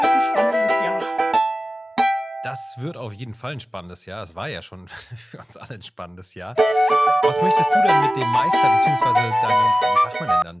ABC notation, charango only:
X:1
M:2/4
L:1/16
Q:1/4=92
K:Em
V:1 name="Charango"
[EGBeg]2 [EBeg] [EBg] [EGBeg]2 [EBeg] [EBg] | [ea]4 [eg]4- | [eg]6 z2 | z8 |
z8 | [Adf]2 [Adf] [df] [Adf]2 [Adf] [df] | [EGegb]2 [Eegb] [Eeb] [EGegb]2 [Eegb] [Eeb] | [B^df]2 [Bdf] [df] [Bdf]2 [Bdf] [df] |]